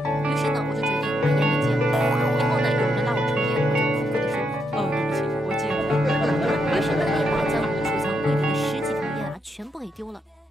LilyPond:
<<
  \new Staff \with { instrumentName = "Grand piano" } { \time 6/4 \key a \mixolydian \tempo 4 = 154 a''8 r8 a'8 r8 a''8 r8 b'8 a''8 r8 b'8 r8 d''8 | a''8 r8 a'8 r8 a''8 r8 b'8 a''8 r8 b'8 r8 d''8 | g''8 r8 g'8 r8 g''8 r8 a'8 g''8 r8 a'8 r8 d''8 | g''8 r8 g'8 r8 g''8 r8 a'8 g''8 r8 a'8 r8 d''8 | }
  \new Staff \with { instrumentName = "Violin section" } { \time 6/4 \key a \mixolydian <b b'>1.~ | <b b'>1~ <b b'>4. r8 | <d' g'>1.~ | <d' g'>1~ <d' g'>4. r8 | }
  \new Staff \with { instrumentName = "Clean electric guitar" } { \time 6/4 \key a \mixolydian cis'8 d'8 cis'8 r8 b'8 cis''8 cis'8 cis''8 r8 d'8 cis'8 r8 | cis'8 d'8 cis'8 r8 b'8 cis''8 cis'8 cis''8 r8 d'8 cis'8 r8 | cis'8 d'8 cis'8 r8 a'8 cis''8 cis'8 cis''8 cis'8 d'8 cis'8 r8 | cis'8 d'8 cis'8 r8 a'8 cis''8 cis'8 cis''8 cis'8 d'8 cis'8 r8 | }
  \new Staff \with { instrumentName = "Oboe" } { \time 6/4 \key a \mixolydian d'1.~ | d'1~ d'4. r8 | d'1.~ | d'1~ d'4. r8 | }
  \new Staff \with { instrumentName = "Harp" } { \clef bass \time 6/4 \key a \mixolydian r8 cis'2 a8 d4 b,4 b4~ | b2~ b8 a8 d2 b4 | r8 e'2 g8 d4 e4 a4~ | a2~ a8 g8 d2 a4 | }
  \new Staff \with { instrumentName = "Bassoon" } { \clef bass \time 6/4 \key a \mixolydian a,1.~ | a,1. | a,1.~ | a,1. | }
>>